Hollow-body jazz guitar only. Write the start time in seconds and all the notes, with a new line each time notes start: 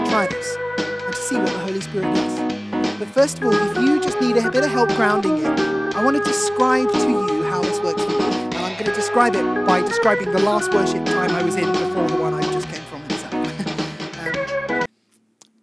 1.33 F#3 B3 D#4
2.02 F#3 B3 D#4
2.37 F#3 B3 D#4
2.73 F#3 B3 D#4
5.44 D#3 A#3 C#4 G4
6.94 F#3 B3 D#4
8.19 F#3 B3 D#4
9.35 F#3 B3 D#4
10.72 G#3 B3 E4
11.97 F#3 B3 D#4
13.32 F#3 B3 D#4
14.68 G#3 B3 E4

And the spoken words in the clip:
try this and to see what the Holy Spirit does. But first of all, if you just need a bit of help grounding it, I want to describe to you how this works for me. And I'm going to describe it by describing the last worship time I was in before the one I just came from in the South. um,